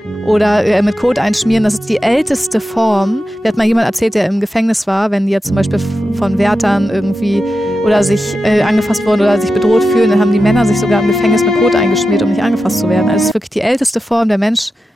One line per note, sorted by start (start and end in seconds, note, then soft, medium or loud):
0.04 5.42 F#2 soft
0.04 1.43 G#4 medium
1.41 5.46 C#3 soft
1.41 4.11 F#4 soft
5.45 7.91 F#1 medium
5.45 7.92 F#2 medium
5.45 7.35 A#3 medium
5.76 6.26 A#3 soft
6.07 6.38 G#3 soft
6.37 6.88 A#3 soft
6.69 7.20 C#4 soft
7.01 7.52 A#3 soft
7.33 7.84 C#4 medium
7.33 7.98 A#4 medium
7.65 8.15 F#3 soft
7.96 8.46 C#3 soft
7.96 9.22 G#4 medium
8.26 8.76 A#3 soft
8.58 8.89 G#3 soft
8.88 9.37 A#3 soft
9.18 9.67 C#4 medium
9.18 10.40 F#4 medium
9.48 9.97 A#3 medium
9.78 10.26 C#4 medium
10.09 10.39 F#3 soft
10.38 12.64 C#2 medium
10.38 12.15 F4 loud
10.69 11.16 B3 medium
10.97 11.27 A#3 soft
11.26 11.73 B3 medium
11.55 12.01 D#4 medium
11.84 12.29 B3 medium
12.12 12.71 C#4 medium
12.12 12.57 D#4 medium
12.40 12.85 A#3 medium
12.67 13.12 G#2 medium
12.67 13.31 D#4 loud
12.96 13.31 B3 medium
13.24 13.31 A#3 soft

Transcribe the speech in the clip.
oder äh, mit Kot einschmieren. Das ist die älteste Form. Mir hat mal jemand erzählt, der im Gefängnis war, wenn die jetzt zum Beispiel von Wärtern irgendwie oder sich äh, angefasst wurden oder sich bedroht fühlen, dann haben die Männer sich sogar im Gefängnis mit Kot eingeschmiert, um nicht angefasst zu werden. Also es ist wirklich die älteste Form der Mensch,